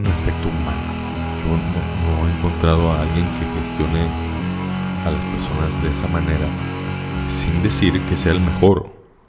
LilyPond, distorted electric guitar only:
\new Staff \with { instrumentName = "Distorted electric guitar" } { \clef bass \time 4/4 \key e \lydian \tempo 4 = 110 <e, b, e>4 <e, b, e>4 <e, b, e>4 <e, b, e>4 | <e, b, e>4 <e, b, e>4 <e, b, e>4 <e, b, e>4 | <fis, cis fis>4 <fis, cis fis>4 <fis, cis fis>4 <fis, cis fis>4 | <fis, cis fis>4 <fis, cis fis>4 <fis, cis fis>4 <fis, cis fis>4 | }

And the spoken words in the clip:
en el aspecto humano. Yo no, he encontrado a alguien que gestione a las personas de esa manera, sin decir que sea el mejor.